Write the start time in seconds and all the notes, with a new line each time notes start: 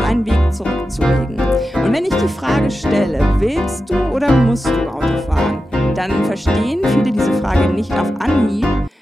0.28 D2 G3 B3 F4
0.64 G1 G3 B3 F4
0.88 A1 A#1
0.97 B1 A#3
1.01 C2 C3 F3 A#3 C4 F4
1.37 G1 C3 F3 A#3 C4 F4
1.73 C2 C3 E3 A#3 C4 E4
2.10 F2 C3 D#3 G#3 C4 D#4 F4
2.46 C2 C3 D#3 G#3 C4 D#4 F4
2.83 F2 C3 D#3 G#3 C4 D#4 F4
3.06 E1
3.11 F1
3.16 F#1 G1 G3 B3 F4
3.20 G3 B3 F4
3.55 D2 G3 B3 F4
3.91 G1 G3 B3 F4
4.27 C2 C3 E3 A#3 C4 E4
4.63 G1 C3 E3 A#3 C4 E4
4.99 C2 C3 E3 A#3 C4 E4
5.23 D2 D#2
5.31 E2 G#3
5.35 F2 C3 D#3 G#3 C4 D#4 F4
5.72 C2 C3 D#3 G#3 C4 D#4 F4
6.08 F2 C3 D#3 G#3 C4 D#4 F4
6.45 F2 C3 D#3 G#3 C4 D#4 F4
6.82 C2 C3 D#3 G#3 C4 D#4 F4
7.17 F2 C3 D#3 G#3 C4 D#4 F4
7.41 D2 D#2
7.49 E2
7.54 F2 B2 F3 G#3 B3 C#4 F4
7.90 F2 B2 F3 G#3 B3 C#4 F4
8.26 F2 B2 F3 G#3 B3 C#4 F4
8.62 G1 G3 B3 F4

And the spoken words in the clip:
einen Weg zurückzulegen. Und wenn ich die Frage stelle, willst du oder musst du Auto fahren, dann verstehen viele diese Frage nicht auf Anhieb.